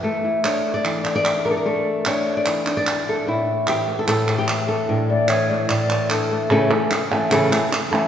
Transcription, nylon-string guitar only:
Already playing: E3
0.03 A3 A4
0.24 E4
0.44 D4 C#5
0.74 D5
0.85 E3
1.04 D4
1.16 D5
1.45 A#4
1.51 A4
1.57 A#4
1.66 A3 A4
2.06 D4 C#5
2.37 D5
2.47 E3
2.67 D4
2.77 D5
3.09 A4
3.27 A2 E4
3.67 E3 G4
3.88 A3
3.99 A4
4.08 A2 A4
4.28 E3
4.38 G4
4.69 A4
4.89 A2 D4
5.10 A3
5.30 E3
5.50 A3
5.69 A2
5.89 E3
6.10 D4
6.31 A3
6.50 A2 C#3 E3 A3 C#4 A4
6.70 E3 A3 C#4 A4
6.91 muted nylon-string guitar stroke
7.11 E3 A3 C#4 A4
7.30 A2 C#3 E3 A3 C#4 A4
7.51 E3 A3 C#4 A4
7.71 muted nylon-string guitar stroke
7.91 E3 A3 C#4 A4

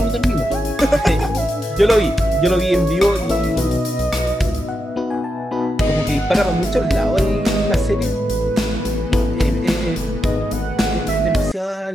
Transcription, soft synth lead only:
Already playing: E5
0.25 E5
0.54 G#5
1.37 E5
2.20 E5
2.47 C#5
2.75 C#5
3.31 E5
3.59 D#5
5.80 D#5
6.09 F#5
6.64 E5
7.20 D#5
7.74 C#5
8.03 B4
10.24 D#5
10.52 F#5
11.08 E5
11.36 D#5

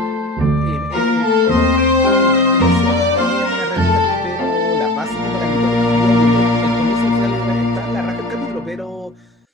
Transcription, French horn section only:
Already playing: A3
0.94 A#3
1.22 A3
1.49 C4
2.61 A#3
2.90 D4
3.19 C4
3.48 A#3
3.78 A3
4.08 G3
4.40 A3
5.05 A#3

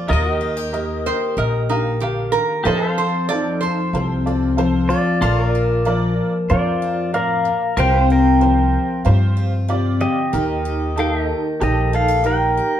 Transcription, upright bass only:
0.10 D#2
1.37 A#1
2.65 F2
3.93 C2
5.21 A#1
6.50 F2
7.77 C2
9.06 G2
10.33 D#2
11.61 A#1

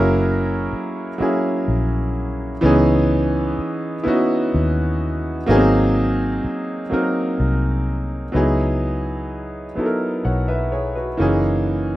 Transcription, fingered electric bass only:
Already playing: F#1
0.73 muted fingered electric bass stroke
1.20 muted fingered electric bass stroke
1.68 A#1
2.63 C#2
3.59 muted fingered electric bass stroke
4.07 muted fingered electric bass stroke
4.54 D#2
5.49 G#1
6.44 muted fingered electric bass stroke
6.92 muted fingered electric bass stroke
7.40 C2
8.35 C#2
9.77 muted fingered electric bass stroke
10.25 B1
11.20 F#1

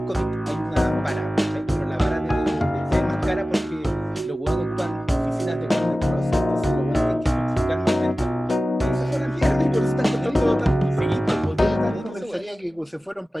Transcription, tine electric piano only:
0.76 F#3 B3 D#4
2.29 G#5
2.61 F5
2.91 F#3 B3 D#4
5.70 F3 A#3 D#4
6.32 A#3 D#4 F4
7.87 F#3 B3 D#4
8.49 F#3 B3 D#4
9.41 F#3 B3 D#4
10.35 F#3 B3 D#4
11.59 F#3 B3 D#4

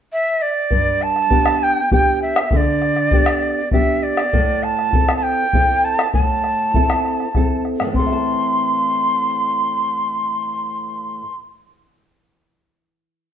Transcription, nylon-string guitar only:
0.71 G2
1.30 B3 D4 G4
1.92 B3 D4 G4
2.53 D3
3.13 B3 D4 G4
3.73 B3 D4 G4
4.33 A2
4.94 C4 E4 A4
5.55 C4 E4 A4
6.14 A2
6.75 C4 E4 A4
7.36 C4 E4 A4
7.80 A2
7.86 E3
7.93 C4
7.99 A4
8.06 E5
8.12 A5

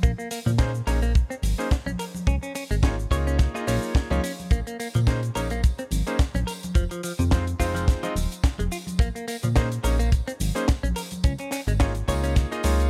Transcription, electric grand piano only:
0.59 A#3 C#4 D#4 G#4 C5
0.87 A#3 C#4 D#4 G#4 C#5
1.58 A#3 C#4 D#4 G#4 C5
2.83 A#3 D#4 F4 G#4 C#5
3.11 A#3 D#4 F4 G#4 C#5
3.54 A#3 D#4 F4 G#4 D#5
3.67 A#3 D#4 F4 G#4 C#5
4.10 A#3 D#4 F4 G#4 C#5
5.07 A#3 C#4 D#4 G#4 C5
5.35 A#3 C#4 D#4 G#4 C#5
6.07 A#3 C#4 D#4 G#4 C5
7.31 G#3 C4 D#4 F4 C5
7.59 G#3 C4 D#4 F4 C5
8.03 G#3 C4 D#4 F4 D#5
9.56 A#3 C#4 D#4 G#4 C5
9.83 A#3 C#4 D#4 G#4 C#5
10.55 A#3 C#4 D#4 G#4 C5
11.80 A#3 D#4 F4 G#4 C#5
12.08 A#3 D#4 F4 G#4 C#5
12.51 A#3 D#4 F4 G#4 D#5
12.64 A#3 D#4 F4 G#4 C#5

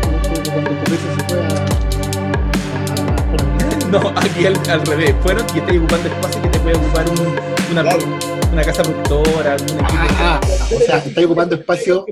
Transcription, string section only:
Already playing: G2 D3 D4 G4 D5
3.39 F4 C5
10.10 D4 G4 D5

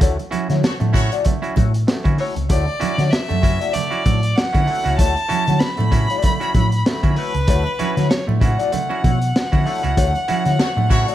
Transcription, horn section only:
0.64 A3 F#4 C#5
0.93 A3 F#4 C#5
10.59 A3 F#4 C#5
10.90 A3 F#4 C#5

